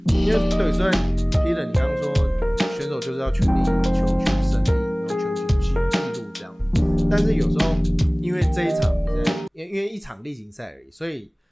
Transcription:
0.06 sub bass D#1, reed electric piano F3 A#3, kick, crash, shaker
0.12 reed electric piano D#4 G4
0.31 felt piano D5, shaker
0.51 felt piano D#5, closed hi-hat, shaker
0.74 shaker
0.92 sub bass F1, finger snap, snare, shaker
1.18 shaker
1.32 felt piano D#5, kick, closed hi-hat, shaker
1.75 felt piano C5, kick, shaker
2.02 shaker
2.15 sub bass D#1, kick, closed hi-hat, shaker
2.42 felt piano A#4
2.58 finger snap, snare, shaker
2.81 shaker
3.02 closed hi-hat, shaker
3.26 sub bass E1
3.39 sub bass F1, reed electric piano F3 G#3, kick, shaker
3.44 reed electric piano C4 D#4
3.48 reed electric piano G5
3.65 felt piano A#4, shaker
3.84 felt piano C5, closed hi-hat, shaker
4.07 shaker
4.26 sub bass G1, finger snap, snare, shaker
4.51 shaker
4.66 felt piano A#4, kick, closed hi-hat, shaker
5.09 felt piano G#4, shaker
5.36 shaker
5.49 sub bass F1, kick, closed hi-hat, shaker
5.76 felt piano A#4
5.91 finger snap, snare, shaker
6.14 shaker
6.35 closed hi-hat, shaker
6.60 sub bass D1
6.73 sub bass D#1, reed electric piano F3 A#3, kick, shaker
6.78 reed electric piano D#3 D4
6.82 reed electric piano G4
6.98 shaker
7.18 closed hi-hat, shaker
7.41 shaker
7.59 sub bass F1, finger snap, snare, shaker
7.85 shaker
7.99 kick, closed hi-hat, shaker
8.41 vibraphone A#4 G5, kick, shaker
8.65 vibraphone G4 D#5
8.69 shaker
8.82 sub bass D#1, vibraphone D5, kick, closed hi-hat, shaker
9.07 vibraphone D4 A#4
9.25 vibraphone A#3 G4, finger snap, snare, shaker

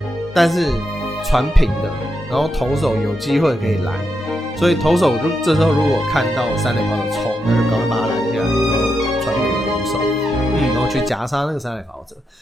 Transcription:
Already playing: harp G#2 G#3, violin section D#5
0.03 french horn section G#3 C4, violin section C4 G#4, viola section A#4, harp C5
0.20 harp G#4
0.37 french horn section G#3 C4, violin section C4 G#4 G#5, harp C5, viola section C5
0.53 harp G#4
0.68 double bass section G#1, cello section G#2, harp G#2, viola section D#5, violin section C6
0.85 harp G#3
1.02 french horn section G#3 C4, violin section C4 G#4, harp C5
1.19 harp G#4, violin section G#5
1.34 french horn section G#3 C4, violin section C4 G#4 A#5, harp C5
1.53 harp G#4
1.65 double bass section G#1, timpani G#2, harp G#2, cello section G#2, viola section C#5, violin section G#5
1.83 harp A#3
1.99 french horn section A#3 C#4, violin section C#4 A#4, viola section C5, harp C#5
2.14 harp A#4, violin section A#5
2.31 french horn section A#3 C#4, violin section C#4 A#4 G5, viola section A#4, harp C#5
2.50 harp F4
2.63 double bass section G#1, harp G#2, cello section G#2, viola section C#5, violin section F5
2.80 harp A#3
2.95 french horn section A#3 C#4, violin section C#4 A#4, viola section A#4, harp C#5
3.11 harp A#4, violin section D#5
3.28 french horn section A#3 C#4, violin section C#4 A#4 F5, viola section G#4, harp C#5
3.44 harp F4, violin section F5
3.60 double bass section G1, cello section G2, harp G2, viola section A#4, violin section D#5
3.77 harp A#3
3.92 french horn section A#3 D#4, violin section D#4 A#4, harp A#4, viola section C5
4.10 harp D#4
4.25 french horn section A#3 D#4, violin section D#4 A#4 G5, harp A#4
4.43 harp D#4
4.55 double bass section G1, cello section G2, harp G2, viola section A#4, violin section A#5
4.73 harp A#3
4.88 french horn section A#3 D#4, violin section D#4 A#4, harp A#4, viola section D#5
5.04 harp D#4, violin section G5
5.21 french horn section A#3 D#4, violin section D#4 A#4 A#5, harp A#4
5.39 harp D#4
5.52 double bass section G#1, timpani G#2, cello section G#2, harp G#2, viola section C5, violin section G#5
5.69 harp C4
5.85 french horn section C4 D#4, violin section D#4 C5, harp G#4
6.01 harp C5, violin section C6
6.17 french horn section C4 D#4, violin section D#4 C5 A#5, harp G#4
6.33 harp D#4
6.47 double bass section G#1, cello section G#2, harp G#2, violin section G#5
6.65 harp C4
6.78 french horn section C4 D#4, violin section D#4 C5, harp G#4, viola section C5
6.97 harp C5, violin section G5
7.12 french horn section C4 D#4, violin section D#4 C5 G#5, harp G#4
7.30 harp D#4
7.44 double bass section A#1, cello section A#2, harp A#2, french horn section G3 C#4, viola section C#5, violin section A#5
7.60 harp A#3
7.75 harp G4, violin section G4 C#5, viola section A#4
7.93 harp A#4
8.09 violin section G4 C#5, harp G4
8.25 harp C#4
8.40 double bass section A#1, cello section A#2, harp A#2, viola section G4, violin section D#6
8.55 harp A#3
8.72 harp G4, violin section G4 C#5, viola section A#4
8.89 harp A#4
9.04 harp G4, violin section G4 C#5 C#6, viola section C#5
9.19 harp C#4, violin section A#5
9.34 double bass section C2, cello section C3, harp C3, french horn section G#3 D#4, viola section D#5, violin section C6
9.51 harp G#3
9.66 viola section G#4, violin section G#4 D#5, harp G#4
9.84 harp D#4
10.00 violin section G#4 D#5, harp G#4
10.16 harp D#4
10.30 double bass section C2, cello section C3, harp C3, violin section G#5
10.47 harp G#3
10.62 violin section G#4 D#5, harp G#4, viola section C5
10.80 harp D#4
10.95 violin section G#4 D#5, viola section G#4, harp G#4

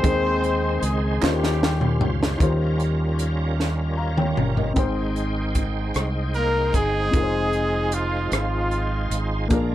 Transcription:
Already playing: horn section C4 D#4 G#4 C5
0.03 fingered electric bass D#2, upright piano D#3 G#3 C4 D#4 G#4 C5, tonewheel organ G#3 C4 D#4 C5, kick, closed hi-hat
0.44 closed hi-hat
0.82 fingered electric bass C#2, horn section G#3 G#4, closed hi-hat
1.21 fingered electric bass D#2, upright piano D#3 C#4 D#4 F4 G4 C5, horn section G3 A#3 C#4 G4, tonewheel organ G3 C#4 F4 C5, snare, clap
1.44 snare
1.63 snare
1.81 mid tom
2.01 fingered electric bass C#2, floor tom
2.23 snare
2.37 fingered electric bass D#2, upright piano D#3 C#4 D#4 F4, tonewheel organ G3 C#4 F4 A#4, kick, closed hi-hat
2.41 upright piano G4 C5
2.80 closed hi-hat
3.19 closed hi-hat
3.60 snare
3.97 upright piano F5 A#5
4.17 upright piano C#5 G5, mid tom
4.37 fingered electric bass G1, mid tom
4.57 upright piano A#4 D#5, floor tom
4.74 fingered electric bass G#1, upright piano G#2 C4 D#4 G5, tonewheel organ D#4 C5, kick, closed hi-hat
4.78 tonewheel organ G#3 G5, upright piano G#4 C5
5.16 closed hi-hat
5.55 kick, closed hi-hat
5.94 fingered electric bass C2, cross-stick, closed hi-hat
6.34 horn section A#3 A#4, trumpet A#4, closed hi-hat
6.74 fingered electric bass G1, horn section G#3 C4 D#4 G#4, trumpet G#4, kick, closed hi-hat
7.11 fingered electric bass F1, upright piano C4 D#4 F4, tonewheel organ D#4, kick, closed hi-hat
7.15 tonewheel organ G#3 F4 C5, upright piano G#4 A#4
7.23 upright piano C5
7.53 closed hi-hat
7.92 horn section F3 F4, trumpet F4, closed hi-hat
8.32 fingered electric bass G#1, horn section F3 G#3 C4 F4, trumpet F4, cross-stick, closed hi-hat
8.71 closed hi-hat
9.10 fingered electric bass G#1, closed hi-hat
9.48 fingered electric bass A#1, upright piano A#2 A#3 D4 F4, tonewheel organ G#3 F4 A#4, kick, closed hi-hat
9.52 tonewheel organ D4, upright piano G#4 A#4

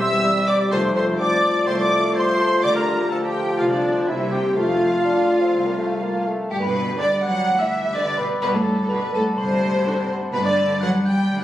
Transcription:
Already playing: double bass section E1, cello section E2, harp E3 G3 C4 G4 G5 C6, french horn section C4 G4
0.00 harp C5, viola section E5, oboe E5, clarinet E5, violin section E6, flute E6
0.13 harp G4
0.24 bassoon G3, harp G5
0.37 harp C6
0.46 viola section D5, oboe D5, clarinet D5, harp G5, violin section D6, flute D6
0.61 harp G4
0.71 double bass section F1, cello section F2, harp F3, bassoon A3, french horn section A3 F4, oboe C5, viola section C5, clarinet C5, violin section C6, flute C6
0.85 harp F4
0.95 harp A4, viola section C5, oboe C5, clarinet C5, violin section C6, flute C6
1.09 harp F5
1.19 bassoon C4, clarinet D5, viola section D5, oboe D5, harp A5, violin section D6, flute D6
1.32 harp F5
1.44 harp A5
1.56 harp F5
1.67 cello section C2, double bass section C2, bassoon A3, harp A3, viola section C5, clarinet C5, oboe C5, violin section C6, flute C6
1.79 harp F4, clarinet D5, oboe D5, viola section D5, violin section D6, flute D6
1.92 harp A4
2.04 harp F5
2.15 viola section C5, oboe C5, clarinet C5, harp A5, violin section C6, flute C6
2.28 harp F5
2.40 harp A5
2.52 harp F5
2.62 double bass section D2, cello section D3, harp D3, bassoon G3, viola section D5, oboe D5, clarinet D5, violin section D6, flute D6
2.75 harp A3, oboe A#4, clarinet A#4, viola section A#4, violin section A#5, flute A#5
2.88 harp A4
3.00 harp F4
3.11 bassoon F3, oboe A4, viola section A4, clarinet A4, harp F5, violin section A5, flute A5
3.23 oboe G4, viola section G4, clarinet G4, violin section G5, flute G5, harp A5
3.35 harp F5
3.47 harp A4
3.58 double bass section C2, harp C3, cello section C3, oboe F4, viola section F4, clarinet F4, violin section F5, flute F5
3.70 harp C4, oboe D4, viola section D4, clarinet D4, violin section D5, flute D5
3.83 harp A4
3.95 harp C5
4.07 double bass section C2, harp C3, cello section C3, french horn section A#3 G4, bassoon C4, oboe E4, viola section E4, clarinet E4, violin section E5, flute E5
4.20 harp C4
4.31 oboe G4, viola section G4, clarinet G4, harp A#4, flute G5, violin section G5
4.44 harp C5
4.55 double bass section F1, cello section F2, harp F3, french horn section A3 F4, bassoon A3, oboe F4, viola section F4, clarinet F4, flute F5, violin section F5
4.68 harp F4
4.81 harp C5
4.93 harp F5
5.05 bassoon D4, harp A5
5.17 harp C6
5.29 harp A5
5.41 bassoon C4, harp F5
5.53 double bass section C2, cello section C2
5.66 bassoon A#3, harp F4
5.78 bassoon A3, harp C5
5.90 harp F5
6.02 bassoon A#3, harp A5
6.15 harp C6
6.27 bassoon A3, harp A5
6.38 harp F5
6.50 double bass section G1, harp G2, cello section G2, violin section G4, glockenspiel G5
6.62 cello section B2, harp B3, violin section B4, glockenspiel B5
6.75 harp D4
6.86 harp G4
6.98 cello section D3, viola section D4 G4, harp B4, violin section B4 D5, glockenspiel D6
7.10 harp D5
7.23 cello section F#3, violin section F#5, harp G5, glockenspiel F#6
7.35 harp D5
7.47 double bass section D2, harp D3
7.58 cello section E3, harp B3, violin section E5, glockenspiel E6
7.71 harp D4
7.84 harp G4
7.93 cello section D3, viola section D4 G4, harp B4, violin section B4 D5, glockenspiel D6
8.08 harp D5
8.17 cello section B2, violin section B4, harp G5, glockenspiel B5
8.32 harp D5
8.42 double bass section G1, harp G2, cello section B2, violin section B4, glockenspiel B5
8.54 cello section A2, harp A3, violin section A4, glockenspiel A5
8.68 harp D4
8.79 harp F#4
8.89 cello section B2, viola section D4 F#4, violin section A4 B4, harp A4, glockenspiel B5
9.04 harp D5
9.14 cello section A2, violin section A4, harp F#5, glockenspiel A5
9.27 harp D5
9.37 double bass section G1, harp G2, cello section C3, violin section C5, glockenspiel C6
9.52 harp A3
9.63 harp D4
9.76 harp F#4
9.86 viola section D4 F#4, violin section A4, harp A4
9.99 harp D5
10.12 harp F#5
10.24 harp D5
10.32 double bass section G1, harp G2, cello section B2, violin section B4, glockenspiel B5
10.45 cello section D3, harp G3, violin section D5, glockenspiel D6
10.59 harp B3
10.71 harp G4
10.81 cello section F#3, viola section B3 G4, harp B3, violin section B4 F#5, glockenspiel F#6
10.95 harp B4
11.05 cello section G3, violin section G5, harp G5, glockenspiel G6
11.19 harp B4
11.30 double bass section D2, harp D3

